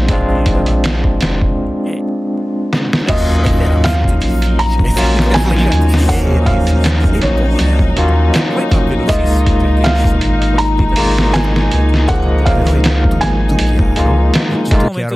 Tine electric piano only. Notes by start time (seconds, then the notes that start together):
Already playing: G#3 C4 D4 F4
0.08 G#3 C4 D4
0.13 F4
3.08 F#3 A#3 C#4
3.13 F4
4.96 F#3 A#3 C#4 F4
6.08 F#3 A#3 C#4
6.13 F3
7.96 F#3 A#3 C#4 F4
9.08 G#3 A#3 D#4
9.12 F4
10.97 G#3 A#3 D#4 F4
12.08 G#3 A#3 D#4
12.13 F3
13.96 G#3 A#3 D#4 F4
14.71 G#3 A#3 D#4 F4